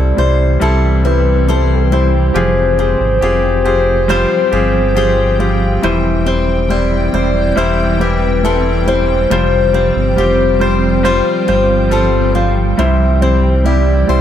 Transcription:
Already playing: C2 G2 C3 E3 G3 C4 E4 A4 C5 D5 G5
0.17 C2 G3 E4 C5
0.60 C2 G3 C4 E4 A4 E5
1.04 G3 C4 E4 B4
1.47 G3 C4 E4 A4 C5
1.56 C5
1.65 B4
1.74 A4
1.83 B4
1.91 G3 C4 E4 C5
2.34 F1 C3 F3 F4 G4 G#4
2.78 C4 F4 G4 G#4
3.00 G#1
3.21 F1 F4 G4 G#4
3.65 F4 G4 G#4 C5
4.08 G3 C4 F4 G4 C5
4.51 G1 F4 G4 G#4
4.95 C4 F4 G4 G#4 C5
5.39 G3 C4 F4 G4 F5
5.82 E1 E3 G3 E4 C5 E5
6.26 G3 C4 E4 C5
6.69 G3 E4 C5 D5
7.13 E1 G3 E4 C5
7.56 E1 G3 C4 E4 C5 E5
7.99 G3 E4 G4 B4
8.43 G3 C4 E4 A4
8.86 G3 C4 E4 C5
9.30 F1 C3 F3 G3 F4 C5
9.73 G3 C4 F4 C5
9.96 G1
10.16 F1 G3 F4 G4
10.59 G3 F4 C5
11.03 G3 C4 F4 C5
11.47 G1 G3 F4 C5
11.90 G3 C4 F4 A4 C5
12.34 G3 C4 F4 C5 F5
12.77 C2 G2 C3 E3 G3 E4 C5 E5
13.21 G3 C4 E4 C5
13.64 G3 E4 G4 D5
14.07 C2 G3 E4 C5

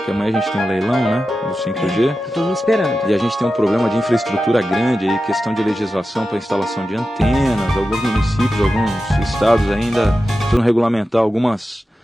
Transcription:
Already playing: D#4 G4 A#4 D#5
0.00 A#4
0.34 D#5 G5
0.46 D#4 G4 A#4
0.58 F5 G#5
0.81 D#4 G#4 C5
0.92 D#4 G#4 C5 D5 F5
1.05 C5 D#5
1.28 D#4 G#4 A#4 C#5
1.35 C#5
1.43 C#5
1.51 C#5
1.59 C#5
1.65 C#5
1.74 F4 G#4 C#5
1.80 C#5
1.87 F4 G#4 C#5
1.94 C#5
2.02 C#5
2.10 C#5
2.17 C#5
2.26 C#5
2.32 C#5
2.36 F4 G#4 C#5
2.47 C#5
2.56 C#5
2.64 C#5
2.69 F4 G#4 C#5
2.78 C#5
2.84 F4 G#4 C#5
2.92 C#5
3.00 C#5
3.20 F4 G#4 C#5
3.44 A#4 D#5
3.52 D#5
3.59 D#5
3.66 D#4 G4 A#4 D#5
3.73 D#5
3.78 D#4 G4 A#4 D#5
3.87 D#5
3.96 D#5
4.03 D#5
4.13 D5 F5
4.25 D#4 G4 A#4
4.36 D#5 G5
4.61 D#4 G4 A#4
4.71 D#4 G4 A#4 F5 G#5
5.07 D#4 G4 A#4 G5 A#5
5.31 F5 A#5
5.56 D4 F4 A#4
5.68 D4 F4 A#4
6.15 D4 F4 A#4
6.50 D4 F4 A#4
6.62 D4 F4 A#4
6.98 D4 F4 A#4
7.21 D#2 D#5 G5, kick, closed hi-hat
7.33 G5 A#5, cross-stick
7.45 D#4 G4 A#4, closed hi-hat
7.57 D#4 G4 A#4, closed hi-hat
7.69 A#5 D6, kick, cross-stick, closed hi-hat
7.92 C6 D#6, closed hi-hat
8.04 D#4 G4 C5, cross-stick, closed hi-hat
8.15 G#1 C6 D#6, kick, closed hi-hat
8.39 D#4 G#4 C5 C6 D#6, closed hi-hat
8.52 D#4 G#4 C5, cross-stick, closed hi-hat
8.63 G#5 C6, kick, closed hi-hat
8.76 G5 A#5
8.86 D#4 G#4 C5, closed hi-hat
8.99 closed hi-hat
9.10 C#2 F5 G#5, kick, closed hi-hat
9.19 G#5, cross-stick
9.25 G#5
9.32 F4 G#4 C#5 G#5, closed hi-hat
9.41 G#5
9.46 F4 G#4 C#5 G#5, closed hi-hat
9.53 G#5
9.58 G#5, kick, cross-stick, closed hi-hat
9.68 G#5
9.81 closed hi-hat
9.93 F4 G#4 D#5, cross-stick, closed hi-hat
10.04 G#1, kick, closed hi-hat
10.28 F4 G#4 C#5, closed hi-hat
10.40 F4 G#4 C#5, cross-stick, closed hi-hat
10.52 kick, closed hi-hat

